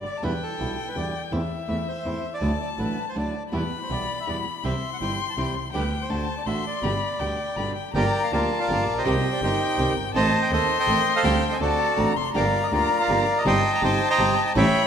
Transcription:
Already playing: violin D5
0.05 bandoneon D5
0.17 violin A5
0.22 double bass E2, nylon-string guitar B2 D3 G3 B3 E4, bandoneon B4, violin G5
0.43 bandoneon A4
0.59 double bass B1, nylon-string guitar B2 D3 G3 B3 E4
0.88 bandoneon B4
0.95 double bass E2, nylon-string guitar B2 D3 G3 B3 E4, bandoneon D5
1.31 double bass E2, nylon-string guitar E3 A3 C4 E4, violin E5
1.68 double bass E2, nylon-string guitar E3 A3 C4 E4, bandoneon E5
1.88 bandoneon C5
2.05 double bass E2, nylon-string guitar E3 A3 C4 E4
2.34 bandoneon D5
2.41 double bass D2, nylon-string guitar D3 F#3 A3 D4 E4, violin A5
2.61 bandoneon D5
2.78 double bass A1, nylon-string guitar D3 F#3 A3 D4 E4, bandoneon B4
3.09 bandoneon C5
3.15 double bass D2, nylon-string guitar D3 F#3 A3 D4 E4, bandoneon D5
3.52 double bass E2, nylon-string guitar B2 E3 G3 B3 E4, string section B3 E4 G4, bandoneon B4, violin B5
3.82 bandoneon C5
3.90 double bass B1, nylon-string guitar B2 E3 G3 B3 E4, string section B3 E4 G4, bandoneon D5
4.20 bandoneon E5
4.27 double bass E2, nylon-string guitar B2 E3 G3 B3 E4, string section B3 E4 G4, bandoneon D5
4.64 double bass C2, nylon-string guitar C3 E3 G3 C4 E4, string section C4 E4 G4, bandoneon E5, violin C6
4.93 bandoneon F#5
5.01 double bass G1, nylon-string guitar C3 E3 G3 C4 E4, string section C4 E4 G4, bandoneon G5
5.30 bandoneon A5
5.37 double bass C2, nylon-string guitar C3 E3 G3 C4 E4, string section C4 E4 G4, bandoneon G5
5.56 double bass C2
5.73 double bass D2, nylon-string guitar D3 G3 B3 G4, string section B3 D4 G4, bandoneon B4, violin G5
6.01 bandoneon C5
6.09 double bass D2, nylon-string guitar D3 A3 D4 F#4, string section A3 D4 F#4, violin A5
6.38 bandoneon D5
6.46 double bass A1, nylon-string guitar D3 A3 D4 F#4, string section A3 D4 F#4, bandoneon E5, violin C6
6.67 bandoneon D5
6.83 double bass G1, nylon-string guitar B2 D3 G3 B3 G4, string section B3 D4 G4, violin B5
7.19 double bass D2, nylon-string guitar B2 D3 G3 B3 G4, string section B3 D4 G4, violin G5
7.56 double bass G1, nylon-string guitar B2 D3 G3 B3 G4, string section B3 D4 G4, violin B5
7.75 violin G5
7.94 double bass G1, nylon-string guitar D3 F3 A#3 D4 G4, string section A#3 F4 G4, bandoneon A#4 D5 G5, violin A#5
8.23 bandoneon F5
8.32 double bass D2, nylon-string guitar D3 F3 A#3 D4 G4, string section A#3 F4 G4, bandoneon F4 A#4 D5, violin A5
8.60 bandoneon A#4 D5 F5
8.69 double bass G1, nylon-string guitar D3 F3 A#3 D4 G4, string section A#3 F4 G4
8.88 double bass A#1
8.98 bandoneon G4 C5 D#5
9.05 double bass C2, nylon-string guitar C3 D#3 G3 C4 G4, string section C4 D#4 G4, violin G5
9.32 bandoneon D5
9.42 double bass G1, nylon-string guitar C3 D#3 G3 C4 G4, string section C4 D#4 G4, bandoneon D#4 G4 C5
9.78 double bass C2, nylon-string guitar C3 D#3 G3 C4 G4, string section C4 D#4 G4
9.96 double bass G1
10.14 double bass A1, nylon-string guitar D#3 A3 C4, string section C4 D#4 A4, bandoneon C5 D#5 A5, violin A5
10.43 bandoneon G5
10.51 double bass D#2, nylon-string guitar D#3 A3 C4, string section C4 D#4 A4, bandoneon A4 C5 D#5, violin C6
10.80 bandoneon C5 D#5 G5
10.87 double bass A1, nylon-string guitar D#3 A3 C4, string section C4 D#4 A4
11.16 bandoneon A4 C5 F5
11.23 double bass D2, nylon-string guitar D3 G3 C4, string section C4 D4 G4, violin G5
11.52 bandoneon D#5, violin G#5
11.60 double bass D2, nylon-string guitar D3 A3 C4 F#4, string section C4 D4 F#4, bandoneon F#4 A4 D5, violin A5
11.97 double bass A1, nylon-string guitar D3 A3 C4 F#4, string section C4 D4 F#4, violin A#5
12.16 double bass F1, violin C6
12.34 double bass G1, nylon-string guitar D3 F3 A#3 D4 G4, string section A#3 F4 G4, bandoneon A#4 D5 F5, violin A#5
12.63 bandoneon D#5
12.71 double bass D2, nylon-string guitar D3 F3 A#3 D4 G4, string section A#3 F4 G4, bandoneon F4 A#4 D5
13.00 bandoneon A#4 D5 F5
13.08 double bass G1, nylon-string guitar D3 F3 A#3 D4 G4, string section A#3 F4 G4
13.38 bandoneon D#5
13.45 double bass G1, nylon-string guitar C3 G3 C4 D#4 G4, string section C4 D#4 G4, bandoneon D#5 G5 C6, violin A5
13.75 bandoneon A#5
13.82 double bass G1, nylon-string guitar C3 G3 C4 D#4 G4, string section C4 D#4 G4, bandoneon C5 D#5 G5
14.10 bandoneon D#5 G5 A#5
14.18 double bass G1, nylon-string guitar C3 G3 C4 D#4 G4, string section C4 D#4 G4
14.48 bandoneon A5
14.55 double bass A1, nylon-string guitar E3 G3 C#4 E4, string section A3 C#4 G4, bandoneon C#5 E5 G5, violin B5

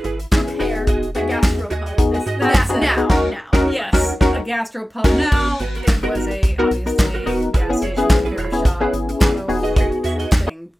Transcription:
0.04 analog synth bass G#1, clean electric guitar E4 G#4 B4, closed hi-hat
0.19 muted clean electric guitar stroke, closed hi-hat
0.31 analog polysynth B3 C#4 E4 G#4, muted clean electric guitar stroke, kick, snare, clap, tambourine
0.48 muted clean electric guitar stroke, closed hi-hat
0.59 analog synth bass E1, analog polysynth B3 D#4 F#4 G#4, clean electric guitar F#4 G#4 D#5, open hi-hat
0.75 muted clean electric guitar stroke, closed hi-hat
0.87 clean electric guitar F#4 G#4 D#5, kick, closed hi-hat
1.03 closed hi-hat
1.15 analog synth bass E2, analog polysynth B3 D#4 F#4 G#4, clean electric guitar F#4 G#4 E5, closed hi-hat
1.30 clean electric guitar F#4 G#4 D#5, closed hi-hat
1.43 analog synth bass E2, muted clean electric guitar stroke, kick, snare, clap, tambourine
1.58 muted clean electric guitar stroke, closed hi-hat
1.70 analog synth bass D#2, clean electric guitar F#4 G#4 D#5, closed hi-hat
1.86 clean electric guitar F#4 G#4 D#5, closed hi-hat
1.98 analog synth bass E2, analog polysynth B3 D#4 F#4 G#4, muted clean electric guitar stroke, kick, closed hi-hat
2.14 clean electric guitar F#4 G#4 D#5, closed hi-hat
2.26 analog synth bass G#2, clean electric guitar F#4 G#4 D#5, closed hi-hat
2.41 analog polysynth B3 D#4 F#4 G#4, muted clean electric guitar stroke, closed hi-hat
2.54 analog synth bass F#2, muted clean electric guitar stroke, kick, snare, clap, tambourine
2.69 analog polysynth B3 D#4 F#4 G#4, muted clean electric guitar stroke, closed hi-hat
2.82 analog synth bass C#2, clean electric guitar F#4 G#4 D#5, open hi-hat
2.97 analog polysynth B3 D#4 F#4 G#4, muted clean electric guitar stroke, closed hi-hat
3.09 analog synth bass D#2, analog polysynth C#4 D#4 F#4 A#4, clean electric guitar C#4 F#4 A#4, kick, snare, crash
3.53 analog synth bass D#2, analog polysynth C#4 D#4 F#4 A#4, clean electric guitar C#4 F#4 A#4, kick, snare
3.93 analog synth bass D#2, analog polysynth C#4 D#4 F#4 A#4, clean electric guitar C#4 F#4 A#4, kick, snare
4.21 analog synth bass D#2, analog polysynth C#4 D#4 F#4 A#4, clean electric guitar C#4 F#4 A#4, kick, snare
5.04 analog synth bass D#2, clean electric guitar C#4 F#4 A#4, analog polysynth C#4 D#4 F#4 A#4, kick, snare, crash
5.32 analog synth bass G#1, clean electric guitar B3 F#4 A#4, kick, crash
5.48 muted clean electric guitar stroke
5.59 analog synth bass G#1, clean electric guitar B3 F#4 B4, closed hi-hat
5.75 clean electric guitar B3 F#4 A#4, closed hi-hat
5.87 analog synth bass F#1, kick, snare, clap, tambourine
6.03 analog polysynth B3 D#4 F#4 A#4, clean electric guitar B3 F#4 A#4, closed hi-hat
6.15 analog synth bass G#1, clean electric guitar B3 F#4 A#4, closed hi-hat
6.31 muted clean electric guitar stroke, closed hi-hat
6.43 analog synth bass C#2, muted clean electric guitar stroke, kick, closed hi-hat
6.58 analog polysynth B3 D#4 F#4 A#4, clean electric guitar B3 F#4 A#4
6.71 analog synth bass B1, muted clean electric guitar stroke, closed hi-hat
6.86 analog polysynth B3 D#4 F#4 A#4, muted clean electric guitar stroke, closed hi-hat
6.98 analog synth bass G#1, muted clean electric guitar stroke, kick, snare, clap, tambourine
7.14 clean electric guitar B3 F#4 A#4, closed hi-hat
7.26 analog synth bass E1, analog polysynth B3 D#4 F#4 A#4, clean electric guitar B3 F#4 B4, open hi-hat
7.42 muted clean electric guitar stroke, closed hi-hat
7.54 analog synth bass F#1, clean electric guitar E4 G#4 B4, kick, closed hi-hat
7.69 analog polysynth B3 C#4 E4 G#4, muted clean electric guitar stroke
7.81 analog synth bass F#1, clean electric guitar E4 G#4 C#5, closed hi-hat
7.97 analog polysynth B3 C#4 E4 G#4, clean electric guitar E4 G#4 B4, closed hi-hat
8.09 analog synth bass B1, kick, snare, clap, tambourine
8.25 clean electric guitar E4 G#4 B4, closed hi-hat
8.37 analog synth bass E1, clean electric guitar E4 G#4 C#5, closed hi-hat
8.52 analog polysynth B3 C#4 E4 G#4, muted clean electric guitar stroke, closed hi-hat
8.65 analog synth bass G#1, muted clean electric guitar stroke, kick, closed hi-hat
8.80 analog polysynth B3 C#4 E4 G#4, clean electric guitar E4 G#4 B4
8.93 analog synth bass G#1, muted clean electric guitar stroke, closed hi-hat
9.09 muted clean electric guitar stroke, closed hi-hat
9.20 clean electric guitar E4 G#4 B4, kick, snare, clap, tambourine
9.36 muted clean electric guitar stroke, closed hi-hat
9.48 analog synth bass E1, analog polysynth B3 D#4 F#4 G#4, muted clean electric guitar stroke, open hi-hat
9.63 clean electric guitar F#4 G#4 D#5, closed hi-hat
9.76 clean electric guitar F#4 G#4 D#5, kick, closed hi-hat
9.92 muted clean electric guitar stroke, closed hi-hat
10.03 analog synth bass E2, clean electric guitar F#4 G#4 E5, closed hi-hat
10.19 clean electric guitar F#4 G#4 D#5, closed hi-hat
10.31 analog synth bass E2, kick, snare, clap, tambourine

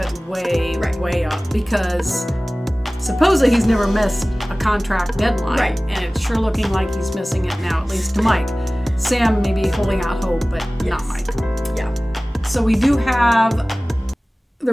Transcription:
Already playing: 808-style bass A1, grand piano C3 A3 E4 C5
0.03 clap, closed hi-hat
0.09 closed hi-hat
0.15 closed hi-hat
0.35 closed hi-hat, open hi-hat
0.40 closed hi-hat
0.45 cross-stick, closed hi-hat
0.50 grand piano C3 G3, closed hi-hat
0.54 808-style bass C2, grand piano E4, kick, closed hi-hat
0.59 grand piano C5
0.74 closed hi-hat
0.83 808-style bass C2, kick, closed hi-hat
0.93 closed hi-hat
1.12 808-style bass G2, kick, closed hi-hat
1.32 clap, closed hi-hat
1.38 808-style bass E2, closed hi-hat
1.45 closed hi-hat
1.51 808-style bass C2, kick, closed hi-hat
1.70 closed hi-hat
1.77 closed hi-hat
1.83 closed hi-hat
1.90 closed hi-hat
1.99 cross-stick
2.05 grand piano B2 F#3
2.09 grand piano E4, closed hi-hat
2.14 grand piano B4
2.28 808-style bass B2, kick, closed hi-hat
2.48 closed hi-hat
2.67 808-style bass B1, kick, closed hi-hat
2.87 clap, closed hi-hat
2.93 closed hi-hat
2.99 closed hi-hat
3.06 grand piano F#5, closed hi-hat
3.25 grand piano E5, closed hi-hat
3.30 closed hi-hat
3.35 closed hi-hat
3.40 closed hi-hat
3.45 grand piano B4, open hi-hat
3.54 cross-stick, clap
3.60 grand piano B2 G3
3.64 808-style bass E1, grand piano E4, kick, closed hi-hat, crash
3.69 grand piano B4
3.83 closed hi-hat
4.03 closed hi-hat
4.22 808-style bass E1, kick, closed hi-hat
4.41 clap, closed hi-hat
4.61 808-style bass E1, kick, cross-stick, closed hi-hat
4.80 closed hi-hat
5.00 closed hi-hat
5.06 cross-stick, closed hi-hat
5.12 grand piano C3, closed hi-hat
5.17 808-style bass A1, grand piano A3 E4, kick, closed hi-hat
5.23 grand piano C5
5.38 closed hi-hat
5.58 closed hi-hat
5.77 closed hi-hat
5.96 clap, closed hi-hat
6.16 808-style bass A1, kick, cross-stick, closed hi-hat
6.25 clap, closed hi-hat
6.35 808-style bass A1, kick, closed hi-hat
6.54 808-style bass G1, kick, open hi-hat
6.64 808-style bass A1, kick, cross-stick, clap
6.69 grand piano C3 G3
6.74 808-style bass C2, grand piano E4, kick, closed hi-hat
6.78 grand piano C5
6.93 closed hi-hat
7.12 closed hi-hat
7.32 808-style bass G2, kick, closed hi-hat
7.51 clap, closed hi-hat
7.61 808-style bass E2
7.70 808-style bass C2, kick, cross-stick, closed hi-hat
7.90 closed hi-hat
8.09 closed hi-hat
8.16 cross-stick, closed hi-hat
8.22 grand piano B2, closed hi-hat
8.27 808-style bass B1, grand piano F#3 E4, kick, closed hi-hat
8.33 grand piano B4
8.48 closed hi-hat
8.67 closed hi-hat
8.87 808-style bass B1, kick, closed hi-hat
9.06 clap, closed hi-hat
9.25 808-style bass B1, grand piano F#5, kick, closed hi-hat
9.44 808-style bass B1, grand piano E5, kick, closed hi-hat
9.64 808-style bass B1, grand piano B4, kick, closed hi-hat, open hi-hat
9.74 kick, cross-stick, clap, closed hi-hat
9.79 grand piano B2 G3
9.83 808-style bass E1, grand piano E4, kick, closed hi-hat
9.88 grand piano B4
10.03 closed hi-hat
10.22 closed hi-hat
10.41 808-style bass E1, kick, closed hi-hat
10.61 clap, closed hi-hat
10.80 808-style bass E1, kick, cross-stick, closed hi-hat
10.99 closed hi-hat
11.19 closed hi-hat
11.25 cross-stick, closed hi-hat
11.32 grand piano C3, closed hi-hat
11.37 808-style bass A1, grand piano A3 E4, kick, closed hi-hat
11.43 grand piano C5
11.57 closed hi-hat
11.77 closed hi-hat
11.96 closed hi-hat
12.16 clap, closed hi-hat
12.35 808-style bass A1, kick, cross-stick, closed hi-hat
12.45 clap, closed hi-hat
12.54 808-style bass A1, kick, closed hi-hat
12.74 808-style bass G1, kick, open hi-hat
12.83 808-style bass A1, kick, cross-stick, clap
12.89 grand piano C3 G3
12.93 808-style bass C2, grand piano E4, kick, closed hi-hat
12.97 grand piano C5
13.12 closed hi-hat
13.32 closed hi-hat
13.51 808-style bass G2, kick, closed hi-hat
13.70 clap, closed hi-hat
13.80 808-style bass E2
13.90 808-style bass C2, kick, cross-stick, closed hi-hat
14.09 closed hi-hat

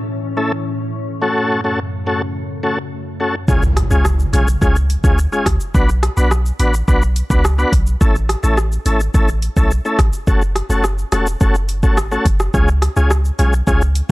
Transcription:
Already playing: ambient pad A2 E3 C#4
0.37 tonewheel organ A3 C#4 E4 A4
1.22 ambient pad F#2 C#3 A3, tonewheel organ A3 C#4 F#4 A4
1.64 tonewheel organ A3 C#4 F#4 A4
2.06 tonewheel organ A3 C#4 F#4 A4
2.63 tonewheel organ A3 C#4 F#4 A4
3.20 tonewheel organ A3 C#4 F#4 A4
3.48 808-style bass C#2, tonewheel organ G#3 C#4 F4 G#4, kick, impact, shaker
3.63 shaker
3.77 cross-stick, closed hi-hat, shaker
3.91 808-style bass C#2, tonewheel organ G#3 C#4 F4 G#4, shaker
4.05 cross-stick, shaker
4.20 shaker
4.33 808-style bass B1, tonewheel organ G#3 C#4 F4 G#4, closed hi-hat, shaker
4.48 shaker
4.61 808-style bass C#2, tonewheel organ G#3 C#4 F4 G#4, kick, shaker
4.76 shaker
4.90 closed hi-hat, shaker
5.04 808-style bass D2, tonewheel organ G#3 C#4 F4 G#4, kick, shaker
5.18 shaker
5.32 tonewheel organ G#3 C#4 F4 G#4, shaker
5.46 808-style bass C#2, kick, cross-stick, closed hi-hat, shaker
5.60 shaker
5.74 808-style bass B1, tonewheel organ B3 D4 F#4 B4, kick, shaker
5.89 shaker
6.03 cross-stick, closed hi-hat, shaker
6.17 808-style bass B1, tonewheel organ B3 D4 F#4 B4, shaker
6.31 cross-stick, shaker
6.46 shaker
6.59 808-style bass A1, tonewheel organ B3 D4 F#4 B4, closed hi-hat, shaker
6.74 shaker
6.88 808-style bass B1, tonewheel organ B3 D4 F#4 B4, kick, shaker
7.02 shaker
7.16 closed hi-hat, shaker
7.30 808-style bass C#2, tonewheel organ B3 D4 F#4 B4, kick, shaker
7.45 cross-stick, shaker
7.58 tonewheel organ B3 D4 F#4 B4, shaker
7.73 808-style bass B1, kick, closed hi-hat, shaker
7.87 shaker
8.01 808-style bass A1, tonewheel organ A3 C#4 E4 A4, kick, shaker
8.15 shaker
8.29 cross-stick, closed hi-hat, shaker
8.43 808-style bass A1, tonewheel organ A3 C#4 E4 A4, shaker
8.57 cross-stick, shaker
8.72 shaker
8.86 808-style bass G#1, tonewheel organ A3 C#4 E4 A4, closed hi-hat, shaker
9.00 shaker
9.14 808-style bass A1, tonewheel organ A3 C#4 E4 A4, kick, shaker
9.28 shaker
9.42 closed hi-hat, shaker
9.57 808-style bass B1, tonewheel organ A3 C#4 E4 A4, kick, shaker
9.71 shaker
9.85 tonewheel organ A3 C#4 E4 A4, shaker
9.99 808-style bass A1, kick, cross-stick, closed hi-hat, shaker
10.13 shaker
10.27 808-style bass F#1, tonewheel organ A3 C#4 F#4 A4, kick, shaker
10.42 shaker
10.56 cross-stick, closed hi-hat, shaker
10.70 808-style bass F#1, tonewheel organ A3 C#4 F#4 A4, shaker
10.84 cross-stick, shaker
10.98 shaker
11.12 808-style bass E1, tonewheel organ A3 C#4 F#4 A4, cross-stick, closed hi-hat, shaker
11.26 shaker
11.41 808-style bass F#1, tonewheel organ A3 C#4 F#4 A4, kick, shaker
11.55 shaker
11.69 closed hi-hat, shaker
11.83 808-style bass G#1, tonewheel organ A3 C#4 F#4 A4, kick, shaker
11.97 cross-stick, shaker
12.11 tonewheel organ A3 C#4 F#4 A4, shaker
12.25 808-style bass F#1, kick, closed hi-hat, shaker
12.39 cross-stick, shaker
12.54 808-style bass C#2, tonewheel organ G#3 C#4 F4 G#4, kick, shaker
12.68 shaker
12.82 cross-stick, closed hi-hat, shaker
12.96 808-style bass C#2, tonewheel organ G#3 C#4 F4 G#4, shaker
13.11 cross-stick, shaker
13.25 shaker
13.39 808-style bass B1, tonewheel organ G#3 C#4 F4 G#4, closed hi-hat, shaker
13.53 shaker
13.67 808-style bass C#2, tonewheel organ G#3 C#4 F4 G#4, kick, shaker
13.81 shaker
13.95 closed hi-hat, shaker

